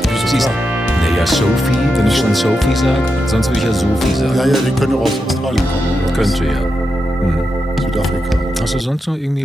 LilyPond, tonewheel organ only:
\new Staff \with { instrumentName = "Tonewheel organ" } { \time 6/8 \key f \major \tempo 4. = 41 <f bes d' d''>4. <f c' d' bes'>4. | <f c' aes' a'>4. <c g c' g'>4. | <f c' a' e''>2. | }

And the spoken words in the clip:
Wieso Sie ist- klar? Naja, Sophie, wenn ich so, schon ja. Sophie sage, sonst würde ich ja Sophie sagen. ja, ja, die können doch aus Australien kommen oder Könnte ja. aus Südafrika oder. Hast du sonst noch irgendwie?